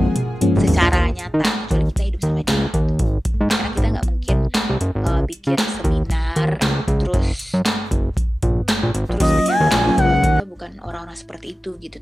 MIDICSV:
0, 0, Header, 1, 6, 480
1, 0, Start_track
1, 0, Tempo, 517241
1, 861, Time_signature, 4, 2, 24, 8
1, 9651, End_track
2, 0, Start_track
2, 0, Title_t, "Analog synth lead"
2, 0, Program_c, 0, 81
2, 0, Note_on_c, 0, 78, 91
2, 391, Note_off_c, 0, 78, 0
2, 8557, Note_on_c, 0, 75, 109
2, 8773, Note_off_c, 0, 75, 0
2, 8797, Note_on_c, 0, 80, 119
2, 9236, Note_off_c, 0, 80, 0
2, 9268, Note_on_c, 0, 78, 117
2, 9651, Note_off_c, 0, 78, 0
2, 9651, End_track
3, 0, Start_track
3, 0, Title_t, "FM electric piano"
3, 0, Program_c, 1, 5
3, 0, Note_on_c, 1, 53, 97
3, 0, Note_on_c, 1, 56, 98
3, 0, Note_on_c, 1, 58, 94
3, 0, Note_on_c, 1, 60, 106
3, 142, Note_off_c, 1, 53, 0
3, 143, Note_off_c, 1, 56, 0
3, 143, Note_off_c, 1, 58, 0
3, 145, Note_off_c, 1, 60, 0
3, 381, Note_on_c, 1, 53, 101
3, 384, Note_on_c, 1, 56, 88
3, 387, Note_on_c, 1, 58, 85
3, 389, Note_on_c, 1, 61, 102
3, 674, Note_off_c, 1, 53, 0
3, 675, Note_off_c, 1, 56, 0
3, 677, Note_off_c, 1, 58, 0
3, 678, Note_off_c, 1, 61, 0
3, 8540, Note_on_c, 1, 54, 73
3, 8542, Note_on_c, 1, 58, 68
3, 8545, Note_on_c, 1, 61, 71
3, 8547, Note_on_c, 1, 65, 85
3, 8914, Note_off_c, 1, 54, 0
3, 8915, Note_off_c, 1, 58, 0
3, 8917, Note_off_c, 1, 61, 0
3, 8918, Note_off_c, 1, 65, 0
3, 9152, Note_on_c, 1, 54, 84
3, 9155, Note_on_c, 1, 58, 79
3, 9157, Note_on_c, 1, 61, 74
3, 9159, Note_on_c, 1, 65, 93
3, 9499, Note_off_c, 1, 54, 0
3, 9500, Note_off_c, 1, 58, 0
3, 9501, Note_off_c, 1, 61, 0
3, 9502, Note_off_c, 1, 65, 0
3, 9651, End_track
4, 0, Start_track
4, 0, Title_t, "Analog synth pad"
4, 0, Program_c, 2, 89
4, 0, Note_on_c, 2, 49, 78
4, 0, Note_on_c, 2, 53, 69
4, 0, Note_on_c, 2, 56, 72
4, 0, Note_on_c, 2, 58, 71
4, 0, Note_on_c, 2, 68, 89
4, 820, Note_off_c, 2, 56, 0
4, 822, Note_off_c, 2, 49, 0
4, 841, Note_off_c, 2, 53, 0
4, 841, Note_off_c, 2, 58, 0
4, 842, Note_off_c, 2, 68, 0
4, 8541, Note_on_c, 2, 63, 76
4, 8542, Note_on_c, 2, 54, 73
4, 8543, Note_on_c, 2, 49, 77
4, 8543, Note_on_c, 2, 58, 79
4, 9651, Note_off_c, 2, 49, 0
4, 9651, Note_off_c, 2, 54, 0
4, 9651, Note_off_c, 2, 58, 0
4, 9651, Note_off_c, 2, 63, 0
4, 9651, End_track
5, 0, Start_track
5, 0, Title_t, "Analog synth bass"
5, 0, Program_c, 3, 38
5, 524, Note_on_c, 3, 30, 104
5, 597, Note_off_c, 3, 30, 0
5, 627, Note_on_c, 3, 32, 97
5, 721, Note_off_c, 3, 32, 0
5, 757, Note_on_c, 3, 34, 105
5, 832, Note_off_c, 3, 34, 0
5, 863, Note_on_c, 3, 39, 105
5, 1035, Note_off_c, 3, 39, 0
5, 1242, Note_on_c, 3, 51, 92
5, 1316, Note_off_c, 3, 51, 0
5, 1585, Note_on_c, 3, 39, 89
5, 1755, Note_off_c, 3, 39, 0
5, 2068, Note_on_c, 3, 39, 86
5, 2238, Note_off_c, 3, 39, 0
5, 2307, Note_on_c, 3, 37, 99
5, 2477, Note_off_c, 3, 37, 0
5, 2542, Note_on_c, 3, 39, 86
5, 2782, Note_on_c, 3, 32, 101
5, 2796, Note_off_c, 3, 39, 0
5, 2954, Note_off_c, 3, 32, 0
5, 3160, Note_on_c, 3, 44, 93
5, 3234, Note_off_c, 3, 44, 0
5, 3500, Note_on_c, 3, 32, 90
5, 3672, Note_off_c, 3, 32, 0
5, 3978, Note_on_c, 3, 36, 90
5, 4151, Note_off_c, 3, 36, 0
5, 4356, Note_on_c, 3, 36, 94
5, 4432, Note_off_c, 3, 36, 0
5, 4461, Note_on_c, 3, 30, 89
5, 4558, Note_off_c, 3, 30, 0
5, 4596, Note_on_c, 3, 32, 93
5, 4700, Note_on_c, 3, 37, 105
5, 4714, Note_off_c, 3, 32, 0
5, 4873, Note_off_c, 3, 37, 0
5, 5075, Note_on_c, 3, 49, 92
5, 5151, Note_off_c, 3, 49, 0
5, 5423, Note_on_c, 3, 39, 90
5, 5594, Note_off_c, 3, 39, 0
5, 5904, Note_on_c, 3, 39, 81
5, 6075, Note_off_c, 3, 39, 0
5, 6144, Note_on_c, 3, 37, 91
5, 6315, Note_off_c, 3, 37, 0
5, 6382, Note_on_c, 3, 37, 97
5, 6554, Note_off_c, 3, 37, 0
5, 6624, Note_on_c, 3, 30, 103
5, 6795, Note_off_c, 3, 30, 0
5, 6993, Note_on_c, 3, 42, 90
5, 7070, Note_off_c, 3, 42, 0
5, 7343, Note_on_c, 3, 30, 80
5, 7514, Note_off_c, 3, 30, 0
5, 7823, Note_on_c, 3, 34, 78
5, 7995, Note_off_c, 3, 34, 0
5, 8195, Note_on_c, 3, 34, 91
5, 8271, Note_off_c, 3, 34, 0
5, 8301, Note_on_c, 3, 32, 93
5, 8398, Note_off_c, 3, 32, 0
5, 8436, Note_on_c, 3, 34, 95
5, 8512, Note_off_c, 3, 34, 0
5, 8542, Note_on_c, 3, 39, 112
5, 8714, Note_off_c, 3, 39, 0
5, 8913, Note_on_c, 3, 39, 109
5, 8990, Note_off_c, 3, 39, 0
5, 9021, Note_on_c, 3, 34, 105
5, 9193, Note_off_c, 3, 34, 0
5, 9261, Note_on_c, 3, 37, 90
5, 9498, Note_on_c, 3, 39, 104
5, 9512, Note_off_c, 3, 37, 0
5, 9651, Note_off_c, 3, 39, 0
5, 9651, End_track
6, 0, Start_track
6, 0, Title_t, "Drums"
6, 144, Note_on_c, 9, 42, 73
6, 147, Note_on_c, 9, 47, 82
6, 237, Note_off_c, 9, 42, 0
6, 240, Note_off_c, 9, 47, 0
6, 383, Note_on_c, 9, 42, 87
6, 387, Note_on_c, 9, 45, 101
6, 476, Note_off_c, 9, 42, 0
6, 480, Note_off_c, 9, 45, 0
6, 520, Note_on_c, 9, 45, 86
6, 612, Note_off_c, 9, 45, 0
6, 625, Note_on_c, 9, 43, 121
6, 626, Note_on_c, 9, 46, 79
6, 718, Note_off_c, 9, 43, 0
6, 719, Note_off_c, 9, 46, 0
6, 757, Note_on_c, 9, 43, 97
6, 850, Note_off_c, 9, 43, 0
6, 863, Note_on_c, 9, 42, 76
6, 864, Note_on_c, 9, 36, 98
6, 955, Note_off_c, 9, 42, 0
6, 957, Note_off_c, 9, 36, 0
6, 1103, Note_on_c, 9, 42, 72
6, 1196, Note_off_c, 9, 42, 0
6, 1342, Note_on_c, 9, 38, 98
6, 1345, Note_on_c, 9, 42, 80
6, 1349, Note_on_c, 9, 39, 81
6, 1435, Note_off_c, 9, 38, 0
6, 1437, Note_off_c, 9, 42, 0
6, 1442, Note_off_c, 9, 39, 0
6, 1584, Note_on_c, 9, 36, 90
6, 1587, Note_on_c, 9, 42, 72
6, 1677, Note_off_c, 9, 36, 0
6, 1680, Note_off_c, 9, 42, 0
6, 1821, Note_on_c, 9, 36, 96
6, 1828, Note_on_c, 9, 42, 79
6, 1914, Note_off_c, 9, 36, 0
6, 1920, Note_off_c, 9, 42, 0
6, 2060, Note_on_c, 9, 42, 64
6, 2153, Note_off_c, 9, 42, 0
6, 2298, Note_on_c, 9, 42, 86
6, 2301, Note_on_c, 9, 38, 105
6, 2308, Note_on_c, 9, 39, 80
6, 2390, Note_off_c, 9, 42, 0
6, 2394, Note_off_c, 9, 38, 0
6, 2401, Note_off_c, 9, 39, 0
6, 2541, Note_on_c, 9, 36, 83
6, 2541, Note_on_c, 9, 42, 74
6, 2634, Note_off_c, 9, 36, 0
6, 2634, Note_off_c, 9, 42, 0
6, 2776, Note_on_c, 9, 42, 72
6, 2781, Note_on_c, 9, 36, 106
6, 2869, Note_off_c, 9, 42, 0
6, 2874, Note_off_c, 9, 36, 0
6, 3016, Note_on_c, 9, 42, 75
6, 3019, Note_on_c, 9, 36, 88
6, 3109, Note_off_c, 9, 42, 0
6, 3112, Note_off_c, 9, 36, 0
6, 3256, Note_on_c, 9, 38, 96
6, 3258, Note_on_c, 9, 42, 82
6, 3262, Note_on_c, 9, 39, 80
6, 3348, Note_off_c, 9, 38, 0
6, 3351, Note_off_c, 9, 42, 0
6, 3355, Note_off_c, 9, 39, 0
6, 3501, Note_on_c, 9, 36, 89
6, 3502, Note_on_c, 9, 42, 74
6, 3594, Note_off_c, 9, 36, 0
6, 3595, Note_off_c, 9, 42, 0
6, 3737, Note_on_c, 9, 36, 94
6, 3740, Note_on_c, 9, 42, 77
6, 3830, Note_off_c, 9, 36, 0
6, 3833, Note_off_c, 9, 42, 0
6, 3971, Note_on_c, 9, 42, 62
6, 3979, Note_on_c, 9, 36, 90
6, 4064, Note_off_c, 9, 42, 0
6, 4072, Note_off_c, 9, 36, 0
6, 4215, Note_on_c, 9, 42, 83
6, 4219, Note_on_c, 9, 38, 107
6, 4225, Note_on_c, 9, 39, 86
6, 4308, Note_off_c, 9, 42, 0
6, 4311, Note_off_c, 9, 38, 0
6, 4318, Note_off_c, 9, 39, 0
6, 4461, Note_on_c, 9, 42, 69
6, 4554, Note_off_c, 9, 42, 0
6, 4701, Note_on_c, 9, 36, 104
6, 4701, Note_on_c, 9, 42, 76
6, 4794, Note_off_c, 9, 36, 0
6, 4794, Note_off_c, 9, 42, 0
6, 4941, Note_on_c, 9, 42, 74
6, 5034, Note_off_c, 9, 42, 0
6, 5181, Note_on_c, 9, 38, 94
6, 5183, Note_on_c, 9, 42, 88
6, 5187, Note_on_c, 9, 39, 77
6, 5273, Note_off_c, 9, 38, 0
6, 5276, Note_off_c, 9, 42, 0
6, 5280, Note_off_c, 9, 39, 0
6, 5422, Note_on_c, 9, 36, 88
6, 5425, Note_on_c, 9, 42, 74
6, 5515, Note_off_c, 9, 36, 0
6, 5518, Note_off_c, 9, 42, 0
6, 5659, Note_on_c, 9, 36, 97
6, 5667, Note_on_c, 9, 42, 80
6, 5752, Note_off_c, 9, 36, 0
6, 5759, Note_off_c, 9, 42, 0
6, 5902, Note_on_c, 9, 42, 63
6, 5995, Note_off_c, 9, 42, 0
6, 6138, Note_on_c, 9, 42, 78
6, 6142, Note_on_c, 9, 38, 103
6, 6149, Note_on_c, 9, 39, 83
6, 6231, Note_off_c, 9, 42, 0
6, 6235, Note_off_c, 9, 38, 0
6, 6242, Note_off_c, 9, 39, 0
6, 6382, Note_on_c, 9, 36, 86
6, 6385, Note_on_c, 9, 42, 69
6, 6475, Note_off_c, 9, 36, 0
6, 6478, Note_off_c, 9, 42, 0
6, 6623, Note_on_c, 9, 36, 106
6, 6623, Note_on_c, 9, 42, 74
6, 6715, Note_off_c, 9, 36, 0
6, 6716, Note_off_c, 9, 42, 0
6, 6861, Note_on_c, 9, 42, 76
6, 6954, Note_off_c, 9, 42, 0
6, 7104, Note_on_c, 9, 38, 98
6, 7107, Note_on_c, 9, 42, 81
6, 7111, Note_on_c, 9, 39, 80
6, 7197, Note_off_c, 9, 38, 0
6, 7199, Note_off_c, 9, 42, 0
6, 7204, Note_off_c, 9, 39, 0
6, 7342, Note_on_c, 9, 36, 89
6, 7346, Note_on_c, 9, 42, 82
6, 7435, Note_off_c, 9, 36, 0
6, 7439, Note_off_c, 9, 42, 0
6, 7580, Note_on_c, 9, 36, 99
6, 7586, Note_on_c, 9, 42, 79
6, 7673, Note_off_c, 9, 36, 0
6, 7679, Note_off_c, 9, 42, 0
6, 7818, Note_on_c, 9, 42, 62
6, 7821, Note_on_c, 9, 36, 91
6, 7911, Note_off_c, 9, 42, 0
6, 7914, Note_off_c, 9, 36, 0
6, 8057, Note_on_c, 9, 42, 80
6, 8061, Note_on_c, 9, 38, 106
6, 8067, Note_on_c, 9, 39, 80
6, 8150, Note_off_c, 9, 42, 0
6, 8154, Note_off_c, 9, 38, 0
6, 8160, Note_off_c, 9, 39, 0
6, 8301, Note_on_c, 9, 42, 68
6, 8394, Note_off_c, 9, 42, 0
6, 8539, Note_on_c, 9, 42, 87
6, 8540, Note_on_c, 9, 49, 108
6, 8541, Note_on_c, 9, 36, 115
6, 8632, Note_off_c, 9, 42, 0
6, 8632, Note_off_c, 9, 49, 0
6, 8633, Note_off_c, 9, 36, 0
6, 8778, Note_on_c, 9, 42, 88
6, 8871, Note_off_c, 9, 42, 0
6, 9016, Note_on_c, 9, 38, 107
6, 9018, Note_on_c, 9, 42, 95
6, 9023, Note_on_c, 9, 39, 92
6, 9109, Note_off_c, 9, 38, 0
6, 9111, Note_off_c, 9, 42, 0
6, 9115, Note_off_c, 9, 39, 0
6, 9260, Note_on_c, 9, 36, 95
6, 9262, Note_on_c, 9, 42, 82
6, 9353, Note_off_c, 9, 36, 0
6, 9354, Note_off_c, 9, 42, 0
6, 9497, Note_on_c, 9, 36, 107
6, 9500, Note_on_c, 9, 42, 92
6, 9590, Note_off_c, 9, 36, 0
6, 9592, Note_off_c, 9, 42, 0
6, 9651, End_track
0, 0, End_of_file